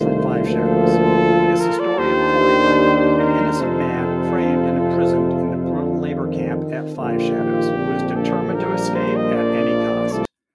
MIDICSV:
0, 0, Header, 1, 6, 480
1, 0, Start_track
1, 0, Key_signature, -2, "major"
1, 0, Tempo, 736196
1, 309, Time_signature, 4, 2, 24, 8
1, 793, Tempo, 776197
1, 1753, Tempo, 851064
1, 3193, Tempo, 827586
1, 4153, Tempo, 782269
1, 6163, End_track
2, 0, Start_track
2, 0, Title_t, "Cornet"
2, 0, Program_c, 0, 56
2, 0, Note_on_c, 0, 72, 116
2, 69, Note_off_c, 0, 72, 0
2, 305, Note_on_c, 0, 69, 107
2, 1031, Note_on_c, 0, 70, 91
2, 1040, Note_off_c, 0, 69, 0
2, 1152, Note_on_c, 0, 74, 101
2, 1161, Note_off_c, 0, 70, 0
2, 1268, Note_on_c, 0, 72, 117
2, 1277, Note_off_c, 0, 74, 0
2, 1982, Note_off_c, 0, 72, 0
2, 1985, Note_on_c, 0, 70, 91
2, 2225, Note_on_c, 0, 69, 72
2, 2234, Note_off_c, 0, 70, 0
2, 3676, Note_off_c, 0, 69, 0
2, 4151, Note_on_c, 0, 67, 83
2, 4879, Note_on_c, 0, 69, 74
2, 4888, Note_off_c, 0, 67, 0
2, 5117, Note_on_c, 0, 70, 86
2, 5126, Note_off_c, 0, 69, 0
2, 5365, Note_on_c, 0, 72, 81
2, 5374, Note_off_c, 0, 70, 0
2, 5494, Note_on_c, 0, 75, 80
2, 5503, Note_off_c, 0, 72, 0
2, 5607, Note_on_c, 0, 74, 93
2, 5616, Note_off_c, 0, 75, 0
2, 6082, Note_on_c, 0, 69, 77
2, 6091, Note_off_c, 0, 74, 0
2, 6163, Note_off_c, 0, 69, 0
2, 6163, End_track
3, 0, Start_track
3, 0, Title_t, "French horn section"
3, 0, Program_c, 1, 60
3, 0, Note_on_c, 1, 65, 67
3, 280, Note_off_c, 1, 65, 0
3, 307, Note_on_c, 1, 65, 87
3, 1251, Note_off_c, 1, 65, 0
3, 1261, Note_on_c, 1, 67, 74
3, 2129, Note_off_c, 1, 67, 0
3, 2225, Note_on_c, 1, 65, 72
3, 3939, Note_off_c, 1, 65, 0
3, 4145, Note_on_c, 1, 65, 65
3, 4611, Note_off_c, 1, 65, 0
3, 4642, Note_on_c, 1, 62, 58
3, 5114, Note_off_c, 1, 62, 0
3, 5121, Note_on_c, 1, 62, 56
3, 6057, Note_off_c, 1, 62, 0
3, 6083, Note_on_c, 1, 65, 66
3, 6163, Note_off_c, 1, 65, 0
3, 6163, End_track
4, 0, Start_track
4, 0, Title_t, "Euphonium"
4, 0, Program_c, 2, 58
4, 0, Note_on_c, 2, 57, 82
4, 301, Note_on_c, 2, 58, 87
4, 311, Note_off_c, 2, 57, 0
4, 1098, Note_off_c, 2, 58, 0
4, 1270, Note_on_c, 2, 62, 98
4, 2225, Note_on_c, 2, 60, 74
4, 2233, Note_off_c, 2, 62, 0
4, 3962, Note_off_c, 2, 60, 0
4, 4153, Note_on_c, 2, 58, 69
4, 4640, Note_on_c, 2, 60, 68
4, 4649, Note_off_c, 2, 58, 0
4, 4884, Note_on_c, 2, 58, 72
4, 4893, Note_off_c, 2, 60, 0
4, 6075, Note_off_c, 2, 58, 0
4, 6079, Note_on_c, 2, 57, 66
4, 6163, Note_off_c, 2, 57, 0
4, 6163, End_track
5, 0, Start_track
5, 0, Title_t, "Trombone"
5, 0, Program_c, 3, 57
5, 0, Note_on_c, 3, 51, 72
5, 283, Note_off_c, 3, 51, 0
5, 308, Note_on_c, 3, 53, 87
5, 1086, Note_off_c, 3, 53, 0
5, 1265, Note_on_c, 3, 51, 86
5, 2222, Note_on_c, 3, 48, 64
5, 2230, Note_off_c, 3, 51, 0
5, 2662, Note_off_c, 3, 48, 0
5, 2709, Note_on_c, 3, 48, 70
5, 3436, Note_on_c, 3, 50, 56
5, 3445, Note_off_c, 3, 48, 0
5, 3678, Note_on_c, 3, 51, 64
5, 3687, Note_off_c, 3, 50, 0
5, 4145, Note_off_c, 3, 51, 0
5, 4148, Note_on_c, 3, 50, 65
5, 4377, Note_off_c, 3, 50, 0
5, 4395, Note_on_c, 3, 51, 65
5, 4634, Note_off_c, 3, 51, 0
5, 4641, Note_on_c, 3, 50, 60
5, 5127, Note_on_c, 3, 55, 62
5, 5136, Note_off_c, 3, 50, 0
5, 5609, Note_on_c, 3, 53, 65
5, 5618, Note_off_c, 3, 55, 0
5, 5974, Note_off_c, 3, 53, 0
5, 6079, Note_on_c, 3, 51, 69
5, 6163, Note_off_c, 3, 51, 0
5, 6163, End_track
6, 0, Start_track
6, 0, Title_t, "Tuba"
6, 0, Program_c, 4, 58
6, 0, Note_on_c, 4, 36, 82
6, 311, Note_on_c, 4, 38, 92
6, 321, Note_off_c, 4, 36, 0
6, 1103, Note_off_c, 4, 38, 0
6, 1270, Note_on_c, 4, 39, 81
6, 2205, Note_off_c, 4, 39, 0
6, 2229, Note_on_c, 4, 41, 74
6, 3941, Note_off_c, 4, 41, 0
6, 4151, Note_on_c, 4, 34, 70
6, 6074, Note_on_c, 4, 36, 74
6, 6083, Note_off_c, 4, 34, 0
6, 6163, Note_off_c, 4, 36, 0
6, 6163, End_track
0, 0, End_of_file